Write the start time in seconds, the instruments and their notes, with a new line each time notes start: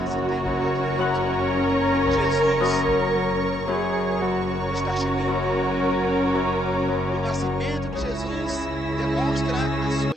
Already playing: double bass section F#1, synth drone F#1, harp F#2 A#3, viola section C#4, cello section F#4, violin section A#4 C#5 A#5
0.45 harp F#2, violin section C#6, taiko
0.99 harp F#2 F#5 F#6
1.53 harp F#3, cello section A#4
2.07 harp F#2, taiko
2.60 harp F#2 D#6
2.87 taiko
3.14 harp F#3
3.67 synth drone F#1, double bass section F#1, harp F#2, viola section C#4, cello section G#4, violin section A#4 C#5
4.21 harp F#2, cello section F#4
4.74 harp F#2
5.28 harp F#2
5.65 violin section D6
5.82 harp F#3
6.34 harp F#2 C#5
6.88 harp F#2
7.42 harp F#3
7.95 double bass section C#2, synth drone C#2, harp C#3, viola section C#4, cello section E4, violin section G#4 C#5 E6 A#6, taiko
8.49 harp C#3
9.03 harp C#3
9.57 harp C#3 E5 E6, taiko